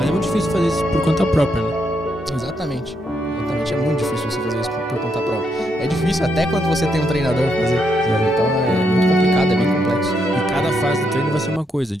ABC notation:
X:1
M:3/4
L:1/16
Q:1/4=63
K:Amix
V:1 name="Violin"
c8- c2 z2 | d4 c2 d2 e2 f2 | g4 e2 f2 g2 a2 | f4 d2 e g f2 e2 |]
V:2 name="Viola"
A4 A4 F2 G2 | F2 A2 B4 A4 | G4 A8- | A4 B8 |]
V:3 name="Cello"
C8- C2 z2 | D4 C2 D2 E2 F2 | G4 E2 F2 G2 A2 | F4 D2 E G F2 E2 |]
V:4 name="Grand piano"
(3A,,,2 E,,2 E2 (3A2 E2 e2 (3A2 E2 A,2 | (3D,,2 A,,2 F2 (3A2 F2 f2 (3A2 F2 A,2 | (3E,,2 E,2 C2 (3A2 C2 c2 (3A2 C2 A,2 | (3F,,2 A,2 [DA]2 (3G,,2 F,2 [DB]2 (3A,,2 G,2 [CA]2 |]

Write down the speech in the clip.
Mas é muito difícil fazer isso por conta própria, né? Exatamente. Exatamente. É muito difícil você fazer isso por conta própria. É difícil até quando você tem um treinador fazer, sabe? Então é muito complicado, é bem complexo. E cada fase do treino vai ser uma coisa.